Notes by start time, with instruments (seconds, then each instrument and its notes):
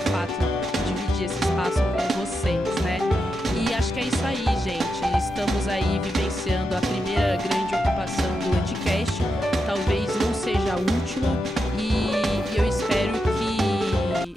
Already playing: upright piano D5
0.01 snare
0.06 upright bass G2, steel-string acoustic guitar A3 D4 F#4 A4, snare, hi-hat pedal
0.28 steel-string acoustic guitar D4 F#4 A4, muted upright bass stroke, snare
0.40 upright bass B2, steel-string acoustic guitar D3 A3 D4 F#4 A4, kick, snare
0.62 steel-string acoustic guitar D4 F#4 A4, muted upright bass stroke, snare
0.68 snare
0.74 upright bass F#1, steel-string acoustic guitar A3 D4 F#4 A4, snare, hi-hat pedal
0.96 steel-string acoustic guitar D4 F#4 A4, muted upright bass stroke, snare
1.08 upright bass G1, steel-string acoustic guitar G3 D4 G4 B4, kick, snare
1.30 upright bass B1, steel-string acoustic guitar D4 G4 B4, snare
1.36 snare
1.42 upright bass E2, steel-string acoustic guitar G3 D4 G4 B4, upright piano G4, snare, hi-hat pedal
1.64 steel-string acoustic guitar D4 G4 B4, upright piano A4, muted upright bass stroke, snare
1.76 upright bass B1, steel-string acoustic guitar G3 D4 G4 B4, upright piano D5, kick, snare
1.93 upright piano E5
1.98 steel-string acoustic guitar D4 G4 B4, upright piano F5, snare
2.04 snare
2.10 upright bass G1, steel-string acoustic guitar G3 D4 G4 B4, snare, hi-hat pedal
2.32 upright bass D2, steel-string acoustic guitar D4 G4 B4, snare
2.43 upright bass A1, steel-string acoustic guitar A2 E3 G3 C#4 G4 A4, upright piano C5, kick, snare
2.65 upright bass C#2, steel-string acoustic guitar G3 C#4 G4 A4, upright piano A4, snare
2.71 snare
2.77 upright bass D2, steel-string acoustic guitar G3 C#4 G4 A4, snare, hi-hat pedal
2.99 steel-string acoustic guitar G3 C#4 G4 A4, upright piano G4, snare
3.10 upright bass F#2, steel-string acoustic guitar A2 E3 G3 C#4 G4 A4, upright piano A4, kick, snare
3.33 steel-string acoustic guitar G3 C#4 G4 A4, muted upright bass stroke, snare
3.39 snare
3.45 upright bass A1, steel-string acoustic guitar G3 C#4 G4 A4, snare, hi-hat pedal
3.66 steel-string acoustic guitar G3 C#4 G4 A4, muted upright bass stroke, snare
3.79 upright bass G1, steel-string acoustic guitar G3 D4 G4 B4, kick, snare
4.01 upright bass B1, steel-string acoustic guitar D4 G4 B4, snare
4.07 snare
4.13 upright bass E2, steel-string acoustic guitar G3 D4 G4 B4, snare, hi-hat pedal
4.34 steel-string acoustic guitar D4 G4 B4, muted upright bass stroke, snare
4.46 upright bass B1, steel-string acoustic guitar G3 D4 G4 B4, upright piano G5, kick, snare
4.68 steel-string acoustic guitar D4 G4 B4, muted upright bass stroke, snare
4.74 snare
4.80 upright bass G1, steel-string acoustic guitar G3 D4 G4 B4, upright piano A5, snare, hi-hat pedal
5.02 upright bass D2, steel-string acoustic guitar D4 G4 B4, upright piano G5, snare
5.13 upright bass G1, steel-string acoustic guitar G3 D4 G4 B4, upright piano G5, kick, snare
5.35 upright bass B1, steel-string acoustic guitar D4 G4 B4, snare
5.42 snare
5.47 upright bass B1, steel-string acoustic guitar G3 D4 G4 B4, snare, hi-hat pedal
5.69 steel-string acoustic guitar D4 G4 B4, snare
5.81 upright bass E2, steel-string acoustic guitar G3 D4 G4 B4, kick, snare
6.02 steel-string acoustic guitar D4 G4 B4, muted upright bass stroke, snare
6.09 snare
6.15 upright bass C#2, steel-string acoustic guitar G3 D4 G4 B4, snare, hi-hat pedal
6.36 steel-string acoustic guitar D4 G4 B4, muted upright bass stroke, snare
6.48 upright bass D2, steel-string acoustic guitar D3 A3 D4 F#4 A4, kick, snare
6.71 upright bass G2, steel-string acoustic guitar D4 F#4 A4, snare
6.77 snare
6.82 upright bass B2, steel-string acoustic guitar A3 D4 F#4 A4, snare, hi-hat pedal
7.04 steel-string acoustic guitar D4 F#4 A4, muted upright bass stroke, snare
7.16 upright bass G2, steel-string acoustic guitar D3 A3 D4 F#4 A4, upright piano F5, kick, snare
7.38 steel-string acoustic guitar D4 F#4 A4, muted upright bass stroke, snare
7.45 snare
7.51 upright bass D2, steel-string acoustic guitar A3 D4 F#4 A4, upright piano A5, snare, hi-hat pedal
7.73 upright bass B1, steel-string acoustic guitar D4 F#4 A4, upright piano F5, snare
7.84 upright bass A1, steel-string acoustic guitar A2 E3 G3 C#4 E4 A4, upright piano E5 G5, kick, snare
8.06 upright bass C#2, steel-string acoustic guitar G3 C#4 E4 A4, snare
8.13 snare
8.18 upright bass D2, steel-string acoustic guitar G3 C#4 E4 A4, snare, hi-hat pedal
8.40 steel-string acoustic guitar G3 C#4 E4 A4, muted upright bass stroke, snare
8.52 upright bass F#2, steel-string acoustic guitar A2 E3 G3 C#4 E4 A4, kick, snare
8.74 steel-string acoustic guitar G3 C#4 E4 A4, muted upright bass stroke, snare
8.81 snare
8.86 upright bass E2, steel-string acoustic guitar G3 C#4 E4 A4, snare, hi-hat pedal
9.08 steel-string acoustic guitar G3 C#4 E4 A4, muted upright bass stroke, floor tom
9.20 upright bass D2, steel-string acoustic guitar D3 A3 D4 F#4 A4, kick, snare
9.38 upright piano C#5
9.42 steel-string acoustic guitar D4 F#4 A4, upright piano D5, muted upright bass stroke, snare
9.53 upright bass D2, steel-string acoustic guitar A3 D4 F#4 A4, snare, hi-hat pedal
9.75 steel-string acoustic guitar D4 F#4 A4, muted upright bass stroke, snare
9.81 snare
9.87 upright bass F#2, steel-string acoustic guitar D3 A3 D4 F#4 A4, upright piano B4, kick, snare
10.08 steel-string acoustic guitar D4 F#4 A4, upright piano A4, muted upright bass stroke, snare
10.15 snare
10.20 upright bass D2, steel-string acoustic guitar A3 D4 F#4 A4, upright piano A4, snare, hi-hat pedal
10.42 steel-string acoustic guitar D4 F#4 A4, upright piano F#4, snare
10.54 upright bass G1, steel-string acoustic guitar G3 D4 G4 B4, upright piano G4, kick, snare
10.65 snare
10.76 upright bass D2, steel-string acoustic guitar D4 G4 B4, snare
10.88 upright bass E2, steel-string acoustic guitar G3 D4 G4 B4, snare, hi-hat pedal
11.10 steel-string acoustic guitar D4 G4 B4, muted upright bass stroke, snare
11.16 snare
11.22 upright bass E2, steel-string acoustic guitar G3 D4 G4 B4, kick, snare
11.44 steel-string acoustic guitar D4 G4 B4, muted upright bass stroke, snare
11.56 upright bass B1, steel-string acoustic guitar G3 D4 G4 B4, snare, hi-hat pedal
11.78 steel-string acoustic guitar D4 G4 B4, muted upright bass stroke, snare
11.90 upright bass G1, steel-string acoustic guitar G3 D4 G4 B4, kick, snare
12.08 steel-string acoustic guitar B4, upright piano C#5, snare
12.13 steel-string acoustic guitar D4 G4, upright piano D5, muted upright bass stroke
12.24 upright bass G1, steel-string acoustic guitar G3 D4 G4 B4, snare, hi-hat pedal
12.45 steel-string acoustic guitar D4 G4 B4, muted upright bass stroke, snare
12.52 snare
12.58 upright bass B1, steel-string acoustic guitar G3 D4 G4 B4, upright piano B4, kick, snare
12.79 steel-string acoustic guitar D4 G4 B4, upright piano A4, snare
12.85 snare
12.91 upright bass G1, steel-string acoustic guitar G3 D4 G4 B4, upright piano A4, snare, hi-hat pedal
13.13 steel-string acoustic guitar D4 G4 B4, upright piano F#4, muted upright bass stroke, snare
13.25 upright bass A1, steel-string acoustic guitar A2 E3 G3 C#4 G4 A4, upright piano A4, kick, snare
13.36 snare
13.47 upright bass E2, steel-string acoustic guitar G3 C#4 G4 A4, snare
13.59 upright bass G2, steel-string acoustic guitar G3 C#4 G4 A4, upright piano G4, snare, hi-hat pedal
13.80 steel-string acoustic guitar G3 C#4 G4 A4, upright piano A4, muted upright bass stroke, snare
13.87 snare
13.92 upright bass F#2, steel-string acoustic guitar A2 E3 G3 C#4 G4 A4, upright piano C5, kick, snare
14.11 steel-string acoustic guitar G4 A4, upright piano E5, muted upright bass stroke, snare
14.15 steel-string acoustic guitar G3 C#4, upright piano F5
14.20 snare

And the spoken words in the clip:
fato, dividir esse espaço com vocês, né. E acho que é isso aí, gente, estamos aí vivenciando a primeira grande ocupação do Anticast, talvez não seja a última e, e, eu espero que